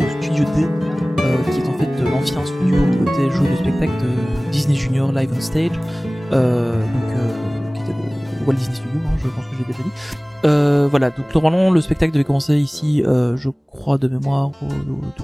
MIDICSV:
0, 0, Header, 1, 2, 480
1, 0, Start_track
1, 0, Key_signature, 3, "major"
1, 0, Tempo, 577478
1, 28, Time_signature, 3, 2, 24, 8
1, 987, Tempo, 606061
1, 1947, Tempo, 675676
1, 2427, Tempo, 790514
1, 2907, Tempo, 886263
1, 3387, Tempo, 946372
1, 3867, Tempo, 1025641
1, 5307, Tempo, 995025
1, 7203, End_track
2, 0, Start_track
2, 0, Title_t, "Nylon-string guitar"
2, 0, Program_c, 0, 24
2, 2, Note_on_c, 0, 76, 115
2, 9, Note_on_c, 0, 50, 87
2, 13, Note_on_c, 0, 68, 103
2, 174, Note_on_c, 0, 52, 68
2, 349, Note_on_c, 0, 56, 73
2, 504, Note_off_c, 0, 52, 0
2, 514, Note_on_c, 0, 52, 78
2, 665, Note_off_c, 0, 56, 0
2, 675, Note_on_c, 0, 56, 67
2, 826, Note_off_c, 0, 52, 0
2, 836, Note_on_c, 0, 52, 68
2, 941, Note_off_c, 0, 76, 0
2, 946, Note_off_c, 0, 68, 0
2, 971, Note_off_c, 0, 56, 0
2, 979, Note_on_c, 0, 74, 127
2, 980, Note_on_c, 0, 56, 71
2, 985, Note_on_c, 0, 68, 97
2, 1093, Note_off_c, 0, 68, 0
2, 1096, Note_on_c, 0, 69, 107
2, 1099, Note_off_c, 0, 74, 0
2, 1110, Note_on_c, 0, 61, 81
2, 1140, Note_off_c, 0, 52, 0
2, 1146, Note_off_c, 0, 56, 0
2, 1149, Note_on_c, 0, 52, 66
2, 1209, Note_on_c, 0, 66, 110
2, 1215, Note_off_c, 0, 61, 0
2, 1218, Note_on_c, 0, 57, 79
2, 1219, Note_off_c, 0, 69, 0
2, 1311, Note_off_c, 0, 57, 0
2, 1314, Note_on_c, 0, 56, 62
2, 1423, Note_off_c, 0, 50, 0
2, 1446, Note_off_c, 0, 66, 0
2, 1465, Note_on_c, 0, 68, 87
2, 1466, Note_off_c, 0, 52, 0
2, 1469, Note_off_c, 0, 56, 0
2, 1470, Note_on_c, 0, 49, 77
2, 1475, Note_on_c, 0, 59, 66
2, 1615, Note_on_c, 0, 52, 66
2, 1673, Note_off_c, 0, 68, 0
2, 1676, Note_on_c, 0, 69, 111
2, 1684, Note_off_c, 0, 59, 0
2, 1687, Note_on_c, 0, 62, 77
2, 1775, Note_off_c, 0, 52, 0
2, 1784, Note_on_c, 0, 52, 57
2, 1788, Note_on_c, 0, 57, 69
2, 1932, Note_off_c, 0, 52, 0
2, 1932, Note_off_c, 0, 57, 0
2, 1936, Note_off_c, 0, 49, 0
2, 1936, Note_on_c, 0, 50, 87
2, 2092, Note_on_c, 0, 54, 60
2, 2143, Note_off_c, 0, 62, 0
2, 2148, Note_off_c, 0, 69, 0
2, 2179, Note_on_c, 0, 71, 100
2, 2188, Note_on_c, 0, 62, 78
2, 2243, Note_off_c, 0, 54, 0
2, 2252, Note_on_c, 0, 54, 53
2, 2257, Note_on_c, 0, 59, 64
2, 2407, Note_off_c, 0, 54, 0
2, 2408, Note_off_c, 0, 50, 0
2, 2409, Note_off_c, 0, 59, 0
2, 2415, Note_off_c, 0, 62, 0
2, 2416, Note_off_c, 0, 71, 0
2, 2419, Note_on_c, 0, 73, 100
2, 2422, Note_on_c, 0, 52, 71
2, 2427, Note_on_c, 0, 64, 73
2, 2577, Note_on_c, 0, 54, 57
2, 2640, Note_off_c, 0, 64, 0
2, 2645, Note_off_c, 0, 73, 0
2, 2653, Note_on_c, 0, 71, 101
2, 2660, Note_on_c, 0, 62, 78
2, 2733, Note_off_c, 0, 54, 0
2, 2735, Note_off_c, 0, 62, 0
2, 2739, Note_on_c, 0, 54, 50
2, 2744, Note_on_c, 0, 62, 61
2, 2777, Note_off_c, 0, 71, 0
2, 2779, Note_on_c, 0, 68, 84
2, 2787, Note_on_c, 0, 59, 65
2, 2891, Note_off_c, 0, 52, 0
2, 2892, Note_off_c, 0, 54, 0
2, 2893, Note_off_c, 0, 62, 0
2, 2903, Note_off_c, 0, 59, 0
2, 2904, Note_off_c, 0, 68, 0
2, 2906, Note_on_c, 0, 69, 84
2, 2912, Note_on_c, 0, 45, 69
2, 2913, Note_on_c, 0, 61, 65
2, 3069, Note_on_c, 0, 57, 53
2, 3228, Note_on_c, 0, 52, 51
2, 3383, Note_off_c, 0, 61, 0
2, 3390, Note_on_c, 0, 61, 61
2, 3533, Note_off_c, 0, 52, 0
2, 3539, Note_on_c, 0, 52, 56
2, 3698, Note_off_c, 0, 57, 0
2, 3704, Note_on_c, 0, 57, 53
2, 3861, Note_off_c, 0, 52, 0
2, 3867, Note_on_c, 0, 52, 56
2, 4021, Note_off_c, 0, 57, 0
2, 4027, Note_on_c, 0, 57, 54
2, 4091, Note_off_c, 0, 69, 0
2, 4111, Note_off_c, 0, 61, 0
2, 4185, Note_off_c, 0, 52, 0
2, 4191, Note_on_c, 0, 52, 52
2, 4338, Note_off_c, 0, 45, 0
2, 4348, Note_on_c, 0, 45, 72
2, 4353, Note_off_c, 0, 52, 0
2, 4354, Note_off_c, 0, 57, 0
2, 4417, Note_on_c, 0, 61, 59
2, 4448, Note_on_c, 0, 64, 57
2, 4482, Note_on_c, 0, 69, 60
2, 4513, Note_on_c, 0, 73, 59
2, 6087, Note_off_c, 0, 45, 0
2, 6158, Note_off_c, 0, 61, 0
2, 6190, Note_off_c, 0, 64, 0
2, 6225, Note_off_c, 0, 69, 0
2, 6257, Note_off_c, 0, 73, 0
2, 7203, End_track
0, 0, End_of_file